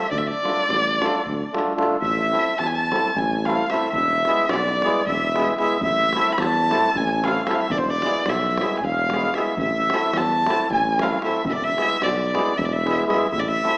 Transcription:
Already playing: E5
0.11 D2 D5, davul low
0.18 E5
0.27 D5, davul high
0.43 A3 D4 F4 A4, davul high
0.57 davul high
0.68 A1, davul high
1.01 A3 D4 F4 A4, davul high
1.25 D2, davul low
1.52 A3 D4 F4 A4, davul high
1.67 davul high
1.75 A3 D4 F4 A4, davul high
2.01 A1 E5, davul low
2.31 A3 C4 E4 A4, davul high
2.47 davul high
2.58 E2 A5, davul high
2.66 G#5
2.75 A5
2.91 A3 C4 E4 A4, davul high
3.16 A1 G#5, davul low
3.45 A3 C4 E4 A4 F5, davul high
3.70 A3 C4 E4 A4 E5, davul high
3.92 E1 E5, davul low
4.25 G#3 B3 E4 G#4, davul high
4.37 davul high
4.49 B1 D5, davul high
4.82 G#3 B3 E4 G#4, davul high
5.06 E1 E5, davul low
5.34 G#3 B3 E4 G#4, davul high
5.58 G#3 B3 E4 G#4 E5, davul high
5.81 A1 E5, davul low
6.13 A3 C4 E4 A4, davul high
6.27 davul high
6.32 B5
6.38 E2 A5, davul high
6.69 A3 C4 E4 A4, davul high
6.95 A1 G#5, davul low
7.21 A3 C4 E4 A4, davul high
7.25 F5
7.45 A3 C4 E4 A4 E5, davul high
7.53 F5
7.60 E5
7.69 E1 D5, davul low
7.77 C5
7.87 D5, davul high
8.02 G#3 B3 E4 G#4, davul high
8.14 davul high
8.26 B1 E5, davul high
8.42 davul high
8.57 G#3 B3 E4 G#4, davul high
8.76 G#5
8.81 E1 F5, davul low
8.86 F5
8.98 davul high
9.10 G#3 B3, davul high
9.14 E4 G#4
9.34 G#3 B3 E4 G#4 E5, davul high
9.38 E5
9.57 A1 E5, davul low
9.90 A3 C4 E4, davul high
9.94 A4
10.01 davul high
10.13 E2 A5, davul high
10.46 A3 C4 E4 A4, davul high
10.70 A1 G#5, davul low
10.99 A3 C4 E4 A4 F5, davul high
11.22 A3 C4 E4 A4 E5, davul high
11.45 E1 E5, davul low
11.52 D5
11.64 E5
11.76 G#3 B3 E4 G#4, davul high
11.90 davul high
12.01 B1 D5, davul high
12.32 G#3 B3 E4 G#4, davul high
12.57 E1 E5, davul low
12.65 D5
12.72 E5
12.84 G#3 B3 E4 G#4, davul high
13.05 G#3 B3 E4 G#4
13.09 E5, davul high
13.31 A1 E5, davul low
13.39 D5
13.49 E5
13.63 A3 C4 E4 A4, davul high

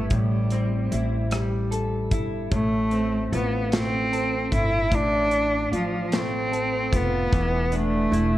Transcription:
Already playing: A2 G3 A3 C4 E4 A4
0.10 A1 A2 G3, kick, closed hi-hat
0.50 C4, cross-stick, closed hi-hat
0.92 A1 E4, closed hi-hat
1.31 G3, cross-stick, closed hi-hat
1.71 A4, closed hi-hat
2.11 G1 E4, kick, closed hi-hat
2.51 A1 A2 A3, kick, closed hi-hat
2.91 C4, closed hi-hat
3.32 A1 B3 F4, closed hi-hat
3.72 A3 C4, snare, closed hi-hat
4.12 A4, closed hi-hat
4.52 G1 E4, kick, closed hi-hat
4.92 A1 A2 D4, kick, closed hi-hat
5.32 closed hi-hat
5.72 A1 F3 F4, closed hi-hat
6.12 A3 C4, snare, closed hi-hat
6.52 A4, closed hi-hat
6.92 F1 B3 F4, kick, closed hi-hat
7.33 E1 E3, kick, closed hi-hat
7.72 A3 D4, closed hi-hat
8.12 E1 E4, closed hi-hat

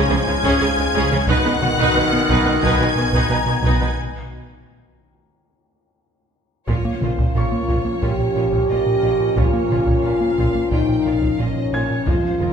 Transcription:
Already playing: G#2 F3 G#3 C#4 G#4 C5 G#5 C6 G#6
0.09 C#2 C#3 C#4 G#4
0.26 C#2 C#3 G#3 F4
0.43 C#2 C#3 C#4 G#4, taiko
0.60 C#2 C#3 C#4 G#4
0.77 C#2 C#3 G#3 F4
0.93 C#2 C#3 C#4 G#4
1.11 C#2 C#3 C#4 G#4
1.28 B1 F#2 B2 D#3 B3 D#4 F#4 B4 F#5 F#6, taiko
1.44 B2 B3 D#4 B4
1.61 B1 B2 B3 F#4, taiko mid
1.78 B2 D#4 B4, taiko
1.94 B1 B2 D#4 B4
2.12 B2 B3 F#4
2.28 B1 B2 D#4 B4, taiko
2.46 B2 B3 D#4 B4
2.62 B1 B2 D#4 B4 G#5 G#6, taiko
2.79 B2 D#4 B4
2.96 B1 B2 B3 F#4
3.13 B2 D#4 B4, taiko
3.29 B1 B2 D#4 B4 A#5
3.46 B2 B3 F#4
3.63 B1 B2 D#4 B4
3.80 B2 D#4 B4
6.67 A#1 A#2 F3 A#3 C#4 F4 A#4 C#5, taiko
6.85 A#3
7.01 A#1 A#2 A#3 F4 C5 C#5, taiko mid
7.18 A#2, taiko
7.35 A#1 A#2 A#3 F4 C#5 C#6
7.52 A#3
7.68 A#1 A#2 A#3 F4 C#5, taiko
7.85 A#3
8.02 A#1 A#2 A#3 F4 G4 C#5, taiko
8.19 A#2
8.36 A#1 A#2 A#3 F4 C#5
8.53 A#2, taiko
8.69 A#1 A#2 A#3 F4 C#5 D#5
8.86 A#2
9.03 A#1 A#2 A#3 F4 C#5
9.20 A#2
9.36 A#1 A#2 A#3 F4 C#5, taiko
9.53 A#3
9.70 A#1 A#2 A#3 F4 C#5, taiko mid
9.86 A#2, taiko
10.03 A#1 A#2 A#3 F4 C#5 F5
10.21 A#3
10.38 A#1 A#2 A#3 F4 C#5, taiko
10.55 A#3
10.71 A#1 A#2 A#3 D#4 F4 C#5 G5, taiko
10.88 A#2
11.05 A#1 A#2 A#3 F4 C#5 F5
11.22 A#2, taiko
11.39 A#1 A#2 A#3 C#4 F4 C#5 D#5
11.57 A#2
11.73 A#1 A#2 A#3 F4 C#5 G#5 G#6
11.90 A#2
12.06 F1 F2 G#2 C3 F3 G#3 F4 C5, taiko
12.23 F3
12.40 F1 F2 G#3 F4 A#4 C5, taiko mid

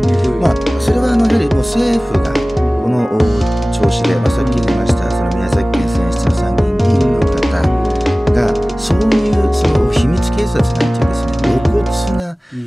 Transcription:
Already playing: G#3
0.03 F#2 A#3, closed hi-hat
0.09 closed hi-hat
0.14 closed hi-hat
0.19 closed hi-hat
0.24 G#1 G#3, closed hi-hat
0.45 F#1 C#4, kick, closed hi-hat, open hi-hat
0.51 closed hi-hat
0.56 closed hi-hat
0.61 closed hi-hat
0.66 C#2 G#3, finger snap, snare, closed hi-hat
0.88 A#1 F#4, kick, closed hi-hat
1.09 G#3, closed hi-hat
1.14 closed hi-hat
1.19 closed hi-hat
1.25 closed hi-hat
1.30 F#2 G#4, finger snap, snare
1.41 A#1
1.51 F#1 G#3, kick, closed hi-hat
1.72 A#3, closed hi-hat
1.79 closed hi-hat
1.86 closed hi-hat
1.93 G#3, closed hi-hat
2.14 F#1 C#4, kick, closed hi-hat, open hi-hat
2.25 closed hi-hat
2.35 G#3, finger snap, snare, closed hi-hat
2.43 closed hi-hat
2.50 closed hi-hat
2.57 C#2 F#4, closed hi-hat
2.78 G#3
2.99 G#4
3.20 A#1 A#2, kick, closed hi-hat, crash
3.41 A#1 F3, closed hi-hat
3.47 closed hi-hat
3.52 closed hi-hat
3.57 closed hi-hat
3.62 A#2, closed hi-hat
3.83 A#2 A#3, kick, closed hi-hat, open hi-hat
3.89 closed hi-hat
3.94 closed hi-hat
3.99 closed hi-hat
4.05 A#2, finger snap, snare, closed hi-hat
4.26 A#1 C#4, kick, closed hi-hat
4.47 A#2, closed hi-hat
4.52 closed hi-hat
4.58 closed hi-hat
4.63 closed hi-hat
4.68 F4, finger snap, snare
4.89 A#1 A#2, kick, closed hi-hat
5.10 F3, closed hi-hat
5.31 A#2, closed hi-hat
5.53 A#1 A#3, kick, closed hi-hat
5.74 A#2, finger snap, snare, closed hi-hat
5.95 A#1 C#4, closed hi-hat
6.16 A#2, closed hi-hat
6.23 A#1, kick, closed hi-hat
6.30 closed hi-hat
6.37 F4, closed hi-hat
6.58 F#1 G#3, kick, closed hi-hat
6.79 F#2 A#3, closed hi-hat
6.85 closed hi-hat
6.90 closed hi-hat
6.95 closed hi-hat
7.00 G#1 G#3, closed hi-hat
7.22 F#1 C#4, kick, closed hi-hat, open hi-hat
7.27 closed hi-hat
7.32 closed hi-hat
7.38 closed hi-hat
7.43 C#2 G#3, finger snap, snare
7.64 A#1 F#4, kick, closed hi-hat
7.85 G#3, closed hi-hat
7.90 closed hi-hat
7.96 closed hi-hat
8.01 closed hi-hat
8.06 F#2 G#4, finger snap, snare
8.17 A#1
8.27 F#1 G#3, kick, closed hi-hat
8.48 A#3, closed hi-hat
8.55 closed hi-hat
8.62 closed hi-hat
8.69 G#3, closed hi-hat
8.91 F#1 C#4, kick, closed hi-hat, open hi-hat
9.01 closed hi-hat
9.12 G#3, finger snap, snare, closed hi-hat
9.19 closed hi-hat
9.26 closed hi-hat
9.33 C#2 F#4, closed hi-hat
9.54 G#3, closed hi-hat
9.61 F#1, finger snap, kick, snare, closed hi-hat
9.68 closed hi-hat
9.75 F#1 G#4, kick, closed hi-hat
9.96 A#1 A#2, kick, closed hi-hat
10.17 A#1 F3, closed hi-hat
10.23 closed hi-hat
10.28 closed hi-hat
10.33 closed hi-hat
10.38 A#2, closed hi-hat
10.59 A#2 A#3, kick, closed hi-hat, open hi-hat
10.65 closed hi-hat
10.70 closed hi-hat
10.75 closed hi-hat
10.81 A#2, finger snap, snare, closed hi-hat
11.02 A#1 C#4, kick, closed hi-hat
11.23 A#2, closed hi-hat
11.28 closed hi-hat
11.34 closed hi-hat
11.39 closed hi-hat
11.44 F4, finger snap, snare
11.65 A#1 A#2, kick, closed hi-hat
11.86 F3, closed hi-hat
12.07 A#2, closed hi-hat

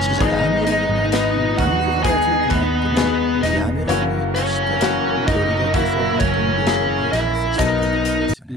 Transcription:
Already playing: F#1 C#3 E3 G#3 B3 C#4 E4 B4 C#5
0.19 G#1 G#2 D#3 B3 D#4 G#4 D#5, kick, closed hi-hat
0.65 D#4 D#5, closed hi-hat
0.89 G#1
1.12 B3 D#4 B4, snare, closed hi-hat
1.57 D#2 F#4 F#5, kick, closed hi-hat
2.03 B3 D#4 G#4 G#5, kick, closed hi-hat
2.50 D#2 B3 B4, kick, closed hi-hat
2.97 B3 D#4 G#4, snare, closed hi-hat
3.43 E1 D#4 D#5, snare, closed hi-hat
3.88 F#1 C#3 E3 F#3 A#3 C#4 E4 F#4 A#4 C#5, closed hi-hat
4.35 C#4 C#5, closed hi-hat
4.81 E3 A#3 F#4, snare, closed hi-hat
5.27 F#1 D#4 D#5, kick, closed hi-hat
5.74 A#3 E4 F#4 E5, kick, closed hi-hat
6.19 F#1 C#4 C#5, kick, closed hi-hat
6.67 A#3 E4 G#4, snare, closed hi-hat
7.12 A#1 E4 E5, snare, closed hi-hat
7.58 B1 B2 F#3 B3 D#4 A4 A#4 D#5, kick, closed hi-hat, shaker
7.66 A#4
7.82 shaker
8.05 closed hi-hat, shaker
8.29 G#1, shaker

